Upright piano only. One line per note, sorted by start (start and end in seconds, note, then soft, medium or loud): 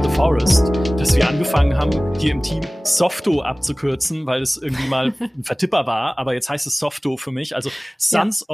0.00 0.49 D3 medium
0.00 0.50 G3 medium
0.00 0.50 C4 medium
0.00 0.51 E4 medium
0.00 0.51 F4 medium
0.00 0.52 A4 medium
0.46 1.86 F#3 medium
0.46 1.87 B3 medium
0.50 1.89 D#4 medium
0.50 1.90 E4 medium
0.56 0.88 G#4 medium
1.10 1.21 G#4 medium
1.10 1.19 B4 medium
1.20 1.43 B4 soft
1.20 1.43 D#5 medium
1.46 1.55 C#5 soft
1.46 1.56 E5 medium
1.56 1.78 C#5 medium
1.80 1.96 G#4 medium
1.80 2.13 B4 medium
1.87 3.26 F#3 medium
1.87 3.29 A3 medium
1.92 3.30 C#4 medium
1.92 3.31 E4 medium
1.97 2.29 G#4 medium
2.29 2.50 F#4 medium
2.29 2.49 A4 medium
2.50 2.61 A4 medium
2.50 2.61 C#5 medium
2.61 2.84 C#5 soft
2.61 2.84 E5 medium
2.85 2.97 B4 medium
2.85 2.97 D#5 medium
2.98 3.20 A4 medium
2.98 3.20 C#5 medium
3.21 3.55 F#4 medium
3.21 3.36 A4 medium
3.27 4.68 F#3 medium
3.27 4.70 B3 medium
3.32 4.71 C#4 medium
3.32 4.72 D#4 medium
3.38 4.73 A4 medium
4.72 5.44 F#3 medium
4.72 5.44 B3 medium
4.72 5.45 D#4 medium
4.72 5.44 E4 medium
4.78 5.46 G#4 medium
5.43 6.14 G3 medium
5.43 6.15 C4 medium
5.43 6.16 E4 medium
5.43 6.16 F4 medium
5.48 6.17 A4 medium